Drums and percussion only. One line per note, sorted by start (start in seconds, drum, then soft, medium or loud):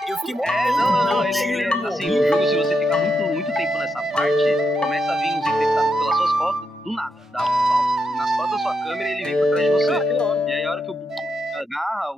0.49 high woodblock soft
1.11 low woodblock soft
1.71 high woodblock medium
2.32 high woodblock soft
2.32 low woodblock soft
2.94 high woodblock soft
3.56 low woodblock soft
4.18 high woodblock medium
4.82 high woodblock soft
4.82 low woodblock soft
5.46 high woodblock soft
6.11 low woodblock soft